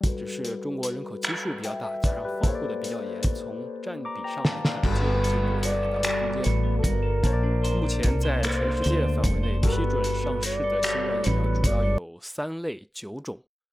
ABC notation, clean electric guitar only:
X:1
M:6/8
L:1/16
Q:3/8=50
K:G
V:1 name="Clean electric guitar"
z12 | z12 | G, B, A B, F A G, B, A B, F A | _B, D c D A c B, D c D A c |
G, B, A B, F A G, B, A B, F A |]